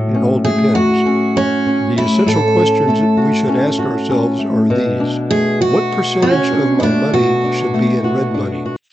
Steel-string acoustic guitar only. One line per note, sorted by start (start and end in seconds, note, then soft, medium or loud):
0.45 0.75 G#4 medium
0.75 1.37 F#4 medium
1.37 1.93 C#4 medium
1.98 2.28 E4 medium
2.28 4.06 A4 medium
5.31 5.59 G#4 medium
5.62 6.24 F#4 medium
6.22 6.79 C#4 medium
6.80 7.11 D4 medium
6.80 6.84 E4 medium
7.14 8.76 F#4 medium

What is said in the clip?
It all depends. The essential questions we should ask ourselves are these What percentage of my money should be in red money?